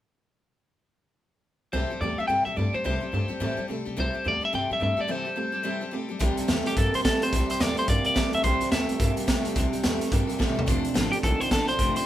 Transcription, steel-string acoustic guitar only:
1.73 C3 E3 G3 C4 G4 A4
1.90 G3 C4 G4 A4
2.01 G3 C4 G4 A4
2.18 G3 C4 G4 A4
2.28 C3 E3 G3 C4 G4 A4
2.46 G3 C4 G4 A4
2.56 G3 C4 G4 A4
2.73 G3 C4 G4 A4
2.84 C3 E3 G3 C4 G4 A4
3.00 G3 C4 G4 A4
3.12 G3 C4 G4 A4
3.28 G3 C4 G4 A4
3.40 C3 E3 G3 C4 G4 A4
3.57 G3 C4 G4 A4
3.68 G3 C4 G4 A4
3.85 G3 C4 G4 A4
3.96 C3 E3 G3 C4 G4 A4
4.13 G3 C4 G4 A4
4.24 G3 C4 G4 A4
4.41 G3 C4 G4 A4
4.53 C3 E3 G3 C4 G4 A4
4.70 G3 C4 G4 A4
4.80 G3 C4 G4 A4
4.97 G3 C4 G4 A4
5.08 C3 E3 G3 C4 G4 A4
5.25 G3 C4 G4 A4
5.36 G3 C4 G4 A4
5.52 G3 C4 G4 A4
5.63 C3 E3 G3 C4 G4 A4
5.81 G3 C4 G4 A4
5.91 G3 C4 G4 A4
6.09 G3 C4 G4 A4
6.19 C3 E3 G3 C4 G4 A4
6.37 G3 C4 G4 A4
6.48 C3 E3 G3 C4 G4 A4
6.65 G3 C4 G4 A4
6.75 G3 C4 G4 A4
6.93 G3 C4 G4 A4
7.04 C3 E3 G3 C4 G4 A4
7.21 G3 C4 G4 A4
7.32 C3 E3 G3 C4 G4 A4
7.49 G3 C4 G4 A4
7.59 C3 E3 G3 C4 G4 A4
7.76 G3 C4 G4 A4
7.86 G3 C4 G4 A4
8.03 G3 C4 G4 A4
8.14 C3 E3 G3 C4 G4 A4
8.32 G3 C4 G4 A4
8.43 C3 E3 G3 C4 G4 A4
8.60 G3 C4 G4 A4
8.71 C3 E3 G3 C4 G4 A4
8.89 G3 C4 G4 A4
9.00 G3 C4 G4 A4
9.16 G3 C4 G4 A4
9.27 C3 E3 G3 C4 G4 A4
9.44 G3 C4 G4 A4
9.55 C3 E3 G3 C4 G4 A4
9.72 G3 C4 G4 A4
9.83 C3 E3 G3 C4 G4 A4
10.00 G3 C4 G4 A4
10.10 G3 C4 G4 A4
10.27 G3 C4 G4 A4
10.38 C3 E3 G3 C4 G4 A4
10.55 G3 C4 G4 A4
10.66 F3 A3 D4 A4 C5
10.83 D4 A4 C5
10.94 F3 A3 D4 A4 C5
11.11 D4 A4 C5
11.23 A3 D4 A4 C5
11.40 D4 A4 C5
11.50 F3 A3 D4 A4 C5
11.68 D4 C5
11.79 F3 A3 D4 A4 C5
11.95 D4 A4 C5

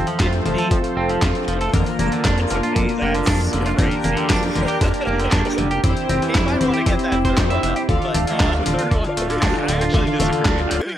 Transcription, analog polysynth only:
Already playing: A3 C4 F4 A4
0.45 A3 C4 F4 A4
1.74 A#3 D4 F4 A#4
2.50 A#3 D4 F4 A#4
3.79 A#3 D4 G4 A#4
4.56 A#3 D4 G4 A#4
5.84 C4 E4 G4 C5
6.61 C4 E4 G4 C5
7.25 C4 E4 G4 C5
7.89 F4 A4 D5 F5
8.66 F4 A4 D5 F5
9.94 F4 A4 D5 F5
10.71 F4 A4 D5 F5

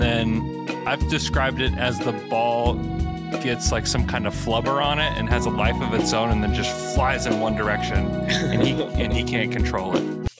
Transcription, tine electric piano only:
0.00 C#3 F#3 B3 D#4
2.64 E3 G#3 A#3 E4
5.29 D#3 G#3 B3 F#4
7.93 D#3 G#3 B3 E4
8.02 F#4
9.92 D#3 G#3 B3 F#4

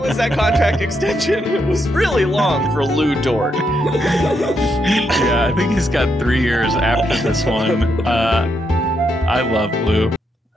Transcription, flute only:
0.29 C#5
0.41 F5
0.68 E5
0.80 D5
0.92 E5
2.38 F#5
2.50 A5
2.78 G5
2.89 F#5
3.02 G5
3.41 F#5
3.53 B5
3.80 A5
3.92 G5
4.04 G#5
4.44 E5
4.56 G#5
4.96 A5
5.08 B5
6.51 G5
6.63 A5
6.91 F5
7.03 E5
8.56 G5
8.69 A5
8.97 F5
9.09 E5

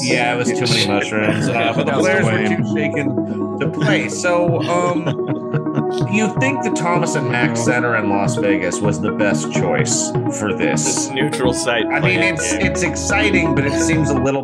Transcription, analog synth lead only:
0.10 F#4
0.46 F#4
0.81 F#4
1.99 G#4
2.35 F#4
2.70 E4
3.88 D#4
4.24 D#4
4.59 D#4
5.77 F#4
6.13 F#4
6.48 F#4
7.66 D#4
8.02 D#4
8.37 D#4
9.55 F#4
9.91 D#4
10.26 C#4
11.44 E4
11.80 E4
12.15 E4
13.33 E4
13.69 E4
14.04 E4

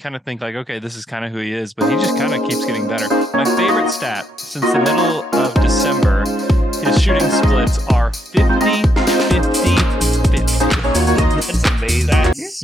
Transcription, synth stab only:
1.81 A#3 C#4 D#4 G#4 C5
3.10 A#3 C#4 D#4 G#4 C5
3.34 A#3 C#4 D#4 G#4 C#5
3.45 A#3 D#4 F4 F#4 C#5
3.57 A#3 D#4 F4 F#4 C#5
3.68 A#3 D#4 F4 F#4 D#5
4.62 A#3 D#4 F4 F#4 D#5
4.74 A#3 D#4 F4 F#4 C#5
4.85 A#3 D#4 F4 F#4 C#5
4.98 A#3 D#4 F4 F#4 C#5
5.32 G#3 C#4 D#4 F4 A#4
5.56 G#3 C#4 D#4 F4 C5
6.85 G#3 C#4 D#4 F4 C5
7.09 G#3 C#4 D#4 F4 C#5
7.20 G#3 C#4 D#4 F4 C5
7.32 G#3 C#4 D#4 F4 C5
7.43 G#3 C4 D#4 F4 D#5
8.37 G#3 C4 D#4 F4 D#5
8.49 G#3 C4 D#4 F4 C5
8.61 G#3 C4 D#4 F4 D#5
8.96 G#3 C4 D#4 F4 F5
9.07 G#3 C4 D#4 F4 C5
9.31 A#3 C#4 D#4 G#4 C5
10.60 A#3 C#4 D#4 G#4 C5
10.84 A#3 C#4 D#4 G#4 C#5
10.95 A#3 D#4 F4 F#4 C#5
11.07 A#3 D#4 F4 F#4 C#5
11.18 A#3 D#4 F4 F#4 D#5
12.12 A#3 D#4 F4 F#4 D#5
12.24 A#3 D#4 F4 F#4 C#5

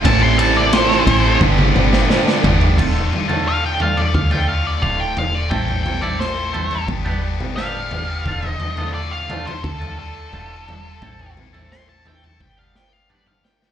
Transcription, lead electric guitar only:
0.06 A5
0.23 C6
0.39 A5
0.57 D5
0.73 C5
3.48 F5
3.66 G5
3.82 F5
3.97 D5
4.14 F5
4.32 G5
4.49 F5
4.67 D5
4.82 F5
5.00 G5
5.18 F5
5.35 D5
5.50 G5
5.66 G5
5.83 G5
6.02 D5
6.20 C5
7.56 F5
8.49 D#5
8.94 D5
9.11 F5
9.47 C5
9.64 A4
9.99 A4
11.72 C6
11.89 A5
12.08 G5
12.24 A5
12.41 G5
12.59 F5
12.76 G5
12.93 F5
13.10 D5
13.27 F5
13.44 G5

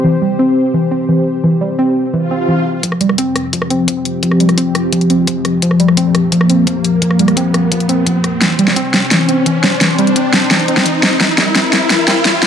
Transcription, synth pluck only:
0.04 E3
0.22 G3
0.39 C4
0.74 E3
0.91 C4
1.09 E3
1.44 E3
1.61 G3
1.79 C4
2.13 E3
2.31 C4
2.48 E3
2.83 F3
3.01 G3
3.18 C4
3.53 F3
3.70 C4
3.88 F3
4.23 F3
4.40 G3
4.58 C4
4.93 F3
5.10 C4
5.27 F3
5.62 F3
5.80 G3
5.97 C4
6.32 F3
6.49 C4
6.67 F3
7.02 F3
7.19 G3
7.37 C4
7.72 F3
7.89 C4
8.07 F3
8.41 E3
8.59 G3
8.76 C4
9.11 E3
9.29 C4
9.46 E3
9.81 E3
9.98 G3
10.16 C4
10.51 E3
10.68 C4
10.86 E3
11.21 E3
11.38 G3
11.55 C4
11.90 E3
12.08 C4
12.25 E3

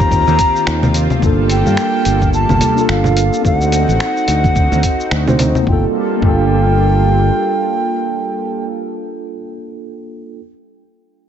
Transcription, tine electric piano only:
Already playing: A#3 C4 F4 G4
1.19 A#3 D4
1.24 F4 A4
2.74 A#3 D4
2.78 F4 A4
3.41 C4 D#4
3.45 F#4 A4
5.26 C4 D#4 F#4 C5
5.62 A#3 D4
5.69 F4 A4
6.17 A#3 D4
6.24 F4 A4

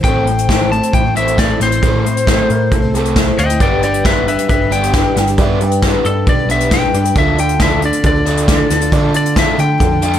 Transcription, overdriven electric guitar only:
0.04 A2 A3 C4
0.27 A2 A3
0.49 A2 A3 C4
0.71 A2 A3
0.94 A2 A3
1.15 A2 A3 C4
1.38 A2 A3
1.60 A2 A3
1.82 A2 A3 C4
2.05 A2 A3
2.27 A2 A3 C4
2.51 A2 A3
2.73 A2 A3
2.94 A2 A3 C4
3.17 A2 A3
3.38 A2 A3
3.60 G3 B3 D4
3.83 G3 D4
4.04 G3 B3 D4
4.27 G3 D4
4.49 G3 D4
4.71 G3 B3 D4
4.94 G3 D4
5.17 G3 D4
5.39 G3 B3 D4
5.62 G3 D4
5.83 G3 B3 D4
6.05 G3 D4
6.27 G3 D4
6.49 G3 B3 D4
6.72 G3 D4
6.95 G3 D4
7.17 D3 D4 F4
7.39 D3 D4
7.60 D3 D4 F4
7.83 D3 D4
8.05 D3 D4
8.26 D3 D4 F4
8.49 D3 D4
8.71 D3 D4
8.93 D3 D4 F4
9.15 D3 D4
9.37 D3 D4 F4
9.58 D3 D4
9.80 D3 D4
10.02 D3 D4 F4

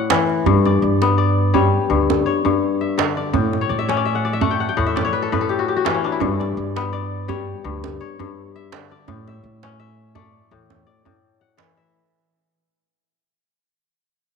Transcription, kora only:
Already playing: A2 A3 D5 F#5
0.10 E3
0.46 G2
0.66 D5
1.02 B3
1.18 D5
1.54 G3 C#5
1.90 G2
2.26 C#5
2.45 G2
2.81 E5
2.98 D3
3.17 D5
3.33 A2
3.61 C#5
3.69 D5
3.79 E5
3.89 C#4 C#5
3.97 D5
4.05 E5
4.15 F#5
4.25 D5
4.33 E5
4.41 A3 F#5
4.51 G5
4.60 F#5
4.69 G5
4.77 A2 F#5
4.87 E5
4.96 D5
5.05 C#5
5.13 B4
5.22 A4
5.32 A2 B4
5.41 A4
5.49 G4
5.59 F#4
5.68 G4
5.76 F#4
5.85 E3 E4
5.94 C#4
6.04 D4
6.12 E4
6.20 G2
6.40 D5
6.76 B3
6.93 D5
7.28 G3 C#5
7.64 G2
8.01 C#5
8.19 G2
8.56 E5
8.72 D3
8.91 D5
9.08 A2
9.28 E5
9.63 C#4
9.80 E5
10.15 A3 D5
10.52 A2
10.87 D5
11.05 A2
11.41 F#5
11.58 E3
11.77 E5

